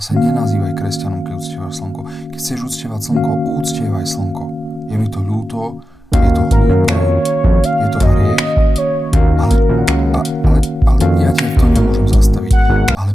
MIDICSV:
0, 0, Header, 1, 5, 480
1, 0, Start_track
1, 0, Key_signature, -6, "minor"
1, 0, Tempo, 750000
1, 86, Time_signature, 4, 2, 24, 8
1, 8288, End_track
2, 0, Start_track
2, 0, Title_t, "Soft synth lead"
2, 0, Program_c, 0, 80
2, 4170, Note_on_c, 0, 70, 89
2, 4391, Note_off_c, 0, 70, 0
2, 4414, Note_on_c, 0, 73, 106
2, 4895, Note_on_c, 0, 77, 111
2, 4905, Note_off_c, 0, 73, 0
2, 5138, Note_on_c, 0, 75, 112
2, 5148, Note_off_c, 0, 77, 0
2, 5617, Note_on_c, 0, 73, 93
2, 5627, Note_off_c, 0, 75, 0
2, 5856, Note_on_c, 0, 70, 96
2, 5866, Note_off_c, 0, 73, 0
2, 6811, Note_off_c, 0, 70, 0
2, 8017, Note_on_c, 0, 78, 104
2, 8252, Note_on_c, 0, 77, 117
2, 8261, Note_off_c, 0, 78, 0
2, 8288, Note_off_c, 0, 77, 0
2, 8288, End_track
3, 0, Start_track
3, 0, Title_t, "Tine electric piano"
3, 0, Program_c, 1, 4
3, 68, Note_on_c, 1, 51, 67
3, 77, Note_on_c, 1, 58, 60
3, 87, Note_on_c, 1, 61, 62
3, 95, Note_on_c, 1, 66, 60
3, 106, Note_on_c, 1, 77, 73
3, 213, Control_c, 1, 64, 127
3, 1971, Note_off_c, 1, 51, 0
3, 1975, Note_off_c, 1, 58, 0
3, 1981, Note_off_c, 1, 61, 0
3, 1985, Note_off_c, 1, 66, 0
3, 1988, Note_on_c, 1, 51, 65
3, 1990, Note_off_c, 1, 77, 0
3, 1998, Note_on_c, 1, 58, 61
3, 2006, Note_on_c, 1, 61, 62
3, 2017, Note_on_c, 1, 66, 63
3, 2026, Note_on_c, 1, 77, 77
3, 3651, Note_off_c, 1, 51, 0
3, 3656, Note_off_c, 1, 58, 0
3, 3660, Note_off_c, 1, 61, 0
3, 3665, Note_off_c, 1, 66, 0
3, 3670, Note_off_c, 1, 77, 0
3, 3693, Control_c, 1, 64, 0
3, 3915, Note_on_c, 1, 51, 104
3, 3919, Note_on_c, 1, 58, 94
3, 3924, Note_on_c, 1, 61, 94
3, 3929, Note_on_c, 1, 66, 92
3, 3933, Note_on_c, 1, 77, 115
3, 4060, Control_c, 1, 64, 127
3, 4249, Note_off_c, 1, 51, 0
3, 4251, Note_off_c, 1, 58, 0
3, 4254, Note_off_c, 1, 61, 0
3, 4256, Note_off_c, 1, 66, 0
3, 4258, Note_off_c, 1, 77, 0
3, 4276, Note_on_c, 1, 51, 68
3, 4281, Note_on_c, 1, 58, 60
3, 4285, Note_on_c, 1, 61, 59
3, 4291, Note_on_c, 1, 66, 63
3, 4294, Note_on_c, 1, 77, 75
3, 4719, Note_off_c, 1, 51, 0
3, 4721, Note_off_c, 1, 58, 0
3, 4724, Note_off_c, 1, 61, 0
3, 4726, Note_off_c, 1, 66, 0
3, 4728, Note_off_c, 1, 77, 0
3, 4755, Note_on_c, 1, 51, 68
3, 4760, Note_on_c, 1, 58, 59
3, 4764, Note_on_c, 1, 61, 56
3, 4770, Note_on_c, 1, 66, 56
3, 4774, Note_on_c, 1, 77, 71
3, 5089, Note_off_c, 1, 51, 0
3, 5091, Note_off_c, 1, 58, 0
3, 5093, Note_off_c, 1, 61, 0
3, 5096, Note_off_c, 1, 66, 0
3, 5099, Note_off_c, 1, 77, 0
3, 5117, Note_on_c, 1, 51, 69
3, 5121, Note_on_c, 1, 58, 66
3, 5126, Note_on_c, 1, 61, 65
3, 5131, Note_on_c, 1, 66, 64
3, 5136, Note_on_c, 1, 73, 80
3, 5778, Note_off_c, 1, 51, 0
3, 5781, Note_off_c, 1, 58, 0
3, 5783, Note_off_c, 1, 61, 0
3, 5786, Note_off_c, 1, 66, 0
3, 5788, Note_off_c, 1, 73, 0
3, 5835, Note_on_c, 1, 51, 87
3, 5840, Note_on_c, 1, 58, 80
3, 5845, Note_on_c, 1, 61, 81
3, 5850, Note_on_c, 1, 66, 80
3, 5855, Note_on_c, 1, 77, 102
3, 6169, Note_off_c, 1, 51, 0
3, 6172, Note_off_c, 1, 58, 0
3, 6174, Note_off_c, 1, 61, 0
3, 6177, Note_off_c, 1, 66, 0
3, 6179, Note_off_c, 1, 77, 0
3, 6197, Note_on_c, 1, 51, 69
3, 6203, Note_on_c, 1, 58, 64
3, 6207, Note_on_c, 1, 61, 64
3, 6211, Note_on_c, 1, 66, 64
3, 6216, Note_on_c, 1, 77, 64
3, 6252, Note_off_c, 1, 77, 0
3, 6257, Note_on_c, 1, 78, 75
3, 6968, Note_off_c, 1, 51, 0
3, 6971, Note_off_c, 1, 58, 0
3, 6973, Note_off_c, 1, 61, 0
3, 6975, Note_off_c, 1, 66, 0
3, 6998, Note_off_c, 1, 78, 0
3, 7035, Note_on_c, 1, 51, 88
3, 7040, Note_on_c, 1, 58, 78
3, 7044, Note_on_c, 1, 61, 82
3, 7049, Note_on_c, 1, 66, 76
3, 7054, Note_on_c, 1, 77, 93
3, 7478, Note_off_c, 1, 51, 0
3, 7481, Note_off_c, 1, 58, 0
3, 7483, Note_off_c, 1, 61, 0
3, 7485, Note_off_c, 1, 66, 0
3, 7488, Note_off_c, 1, 77, 0
3, 7516, Note_on_c, 1, 44, 90
3, 7522, Note_on_c, 1, 56, 78
3, 7527, Note_on_c, 1, 59, 78
3, 7530, Note_on_c, 1, 66, 77
3, 7535, Control_c, 1, 64, 0
3, 7535, Note_on_c, 1, 70, 92
3, 7638, Control_c, 1, 64, 127
3, 8069, Note_off_c, 1, 44, 0
3, 8072, Note_off_c, 1, 56, 0
3, 8074, Note_off_c, 1, 59, 0
3, 8076, Note_off_c, 1, 66, 0
3, 8078, Note_off_c, 1, 70, 0
3, 8115, Note_on_c, 1, 44, 66
3, 8120, Note_on_c, 1, 56, 60
3, 8124, Note_on_c, 1, 59, 65
3, 8130, Note_on_c, 1, 66, 63
3, 8134, Note_on_c, 1, 70, 77
3, 8288, Note_off_c, 1, 44, 0
3, 8288, Note_off_c, 1, 56, 0
3, 8288, Note_off_c, 1, 59, 0
3, 8288, Note_off_c, 1, 66, 0
3, 8288, Note_off_c, 1, 70, 0
3, 8288, End_track
4, 0, Start_track
4, 0, Title_t, "Analog synth bass"
4, 0, Program_c, 2, 38
4, 3925, Note_on_c, 2, 39, 105
4, 4122, Note_off_c, 2, 39, 0
4, 4283, Note_on_c, 2, 42, 93
4, 4382, Note_off_c, 2, 42, 0
4, 4403, Note_on_c, 2, 41, 88
4, 4601, Note_off_c, 2, 41, 0
4, 4763, Note_on_c, 2, 41, 84
4, 4862, Note_off_c, 2, 41, 0
4, 5123, Note_on_c, 2, 42, 86
4, 5321, Note_off_c, 2, 42, 0
4, 5845, Note_on_c, 2, 39, 117
4, 6042, Note_off_c, 2, 39, 0
4, 6204, Note_on_c, 2, 34, 90
4, 6303, Note_off_c, 2, 34, 0
4, 6325, Note_on_c, 2, 37, 94
4, 6522, Note_off_c, 2, 37, 0
4, 6683, Note_on_c, 2, 39, 86
4, 6782, Note_off_c, 2, 39, 0
4, 7044, Note_on_c, 2, 41, 93
4, 7241, Note_off_c, 2, 41, 0
4, 7404, Note_on_c, 2, 39, 80
4, 7525, Note_on_c, 2, 32, 97
4, 7534, Note_off_c, 2, 39, 0
4, 7918, Note_off_c, 2, 32, 0
4, 8125, Note_on_c, 2, 32, 89
4, 8223, Note_off_c, 2, 32, 0
4, 8245, Note_on_c, 2, 35, 99
4, 8288, Note_off_c, 2, 35, 0
4, 8288, End_track
5, 0, Start_track
5, 0, Title_t, "Drums"
5, 3926, Note_on_c, 9, 36, 108
5, 3926, Note_on_c, 9, 42, 63
5, 3990, Note_off_c, 9, 36, 0
5, 3990, Note_off_c, 9, 42, 0
5, 4166, Note_on_c, 9, 36, 80
5, 4167, Note_on_c, 9, 42, 61
5, 4230, Note_off_c, 9, 36, 0
5, 4231, Note_off_c, 9, 42, 0
5, 4403, Note_on_c, 9, 42, 65
5, 4406, Note_on_c, 9, 26, 103
5, 4467, Note_off_c, 9, 42, 0
5, 4470, Note_off_c, 9, 26, 0
5, 4642, Note_on_c, 9, 42, 66
5, 4706, Note_off_c, 9, 42, 0
5, 4763, Note_on_c, 9, 36, 94
5, 4827, Note_off_c, 9, 36, 0
5, 4888, Note_on_c, 9, 42, 67
5, 4952, Note_off_c, 9, 42, 0
5, 5122, Note_on_c, 9, 42, 64
5, 5123, Note_on_c, 9, 36, 76
5, 5186, Note_off_c, 9, 42, 0
5, 5187, Note_off_c, 9, 36, 0
5, 5365, Note_on_c, 9, 42, 60
5, 5366, Note_on_c, 9, 26, 106
5, 5429, Note_off_c, 9, 42, 0
5, 5430, Note_off_c, 9, 26, 0
5, 5483, Note_on_c, 9, 36, 87
5, 5547, Note_off_c, 9, 36, 0
5, 5605, Note_on_c, 9, 42, 65
5, 5669, Note_off_c, 9, 42, 0
5, 5844, Note_on_c, 9, 42, 68
5, 5845, Note_on_c, 9, 36, 112
5, 5908, Note_off_c, 9, 42, 0
5, 5909, Note_off_c, 9, 36, 0
5, 6084, Note_on_c, 9, 42, 59
5, 6085, Note_on_c, 9, 36, 87
5, 6148, Note_off_c, 9, 42, 0
5, 6149, Note_off_c, 9, 36, 0
5, 6320, Note_on_c, 9, 42, 65
5, 6323, Note_on_c, 9, 26, 107
5, 6384, Note_off_c, 9, 42, 0
5, 6387, Note_off_c, 9, 26, 0
5, 6560, Note_on_c, 9, 42, 62
5, 6624, Note_off_c, 9, 42, 0
5, 6682, Note_on_c, 9, 36, 94
5, 6746, Note_off_c, 9, 36, 0
5, 6805, Note_on_c, 9, 42, 67
5, 6869, Note_off_c, 9, 42, 0
5, 6924, Note_on_c, 9, 36, 95
5, 6988, Note_off_c, 9, 36, 0
5, 7043, Note_on_c, 9, 42, 65
5, 7107, Note_off_c, 9, 42, 0
5, 7286, Note_on_c, 9, 26, 103
5, 7286, Note_on_c, 9, 42, 64
5, 7350, Note_off_c, 9, 26, 0
5, 7350, Note_off_c, 9, 42, 0
5, 7403, Note_on_c, 9, 36, 84
5, 7467, Note_off_c, 9, 36, 0
5, 7524, Note_on_c, 9, 42, 64
5, 7588, Note_off_c, 9, 42, 0
5, 7763, Note_on_c, 9, 42, 67
5, 7765, Note_on_c, 9, 36, 116
5, 7827, Note_off_c, 9, 42, 0
5, 7829, Note_off_c, 9, 36, 0
5, 8004, Note_on_c, 9, 42, 61
5, 8005, Note_on_c, 9, 36, 91
5, 8068, Note_off_c, 9, 42, 0
5, 8069, Note_off_c, 9, 36, 0
5, 8242, Note_on_c, 9, 42, 62
5, 8245, Note_on_c, 9, 26, 102
5, 8288, Note_off_c, 9, 26, 0
5, 8288, Note_off_c, 9, 42, 0
5, 8288, End_track
0, 0, End_of_file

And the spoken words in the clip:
sa nenazývaj kresťanom, keď uctievaš slnko. Keď chceš uctievať slnko, úctievaj slnko. Je mi to ľúto, je to hlúpe, je to hriech, ale, a, ale, ale ja ťa v tom nemôžem zastaviť. Ale